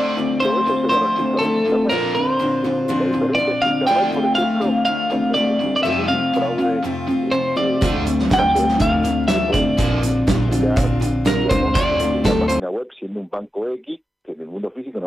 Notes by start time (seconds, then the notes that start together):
Already playing: D3 F3 A3 C4 D4 F4 D5
0.17 D3 A3 C4 F4
0.40 D3 F3 A3 C4 C5
0.45 F4
0.66 D3 A3 C4 F4
0.70 A3
0.89 D3 F3 A3 C4 C5
0.94 F4
1.15 D3 A3 C4 F4
1.20 A3
1.39 D3 F3 A3 A4
1.43 A3 C4 F4
1.65 D3 A3 F4
1.69 A3 C4
1.90 A#2 D3 F3 A#3 C4 D4 F4 A#4
2.14 A#2 D3 C4 D4 F4 C5
2.39 A#2 D3 F3 C4 D4 F4
2.64 A#2 D3 C4 D4 F4
2.88 A#2 D3 F3 C4 D4 F4
3.13 A#2 D3 C4 D4 F4
3.35 A#2 F3 C4 D5
3.39 D3 D4 F4
3.62 A#2 D3 D4 F4 F5
3.66 C4
3.87 D3 F3 A3 C4 D4 F4 G5
4.11 D3 A3 C4 F4
4.35 D3 F3 A3 F5
4.39 C4 F4
4.61 D3 A3 C4 F4
4.85 D3 F3 A3 C4 F4 F5
5.10 D3 A3 C4 F4
5.34 D3 F3 A3 C4 D5
5.38 F4
5.59 D3 A3 C4 F4
5.63 A3
5.76 D5
5.83 F2 C3 F3 A3 C4 F4 E5
6.08 F2 C3 A3 C4 F4 F5
6.12 F3
6.33 F2 C3 F3 A3 C4 F4
6.58 F2 C3 F3 A3 C4 F4
6.83 F2 C3 F3 A3 C4 F4
7.07 F2 C3 A3 C4 F4
7.11 F3
7.32 F2 C3 F3 A3 C4 F4 C5
7.56 F2 C3 F3 A3 C4 F4 D5
7.81 D2 D3 F3 A3 C4 D4 F4, kick, closed hi-hat
8.06 D3 A3 C4 F4, closed hi-hat
8.19 snare
8.29 D2 D3 F3 A3 C4 F4, kick, snare, closed hi-hat
8.34 G5
8.55 D3 A3 C4 F4, closed hi-hat
8.68 snare
8.80 D2 D3 F3 A3 C4 F4 F5, kick, closed hi-hat
9.03 D3 A3 C4 F4, closed hi-hat
9.28 D3 F3 A3 C4 E5, snare, closed hi-hat
9.32 F4
9.52 D3 A3 C4 F4 D5, kick, closed hi-hat
9.77 A#1 A#2 D3 F3 A#3 C4 D4 F4, kick, closed hi-hat
10.02 A#2 D3 C4 D4 F4, closed hi-hat
10.27 A#1 A#2 D3 F3 C4 D4 F4, kick, snare, closed hi-hat
10.51 A#2 D3 C4 D4 F4, closed hi-hat
10.76 A#1 A#2 D3 F3 C4 D4 F4, kick, closed hi-hat
11.00 A#2 D3 C4 D4 F4, closed hi-hat
11.25 A#2 D3 F3 C4 D4 F4 A#4, snare, closed hi-hat
11.49 C#2 A#2 D3 C4 D4 F4 C5, kick, closed hi-hat
11.75 D2 D3 F3 A3 C4 D4 F4 D5, kick, closed hi-hat
12.00 D3 A3 C4 F4, closed hi-hat
12.24 D2 D3 F3 A3 C4 F4 A4, kick, snare, closed hi-hat
12.48 D3 A3 C4 F4 C5, closed hi-hat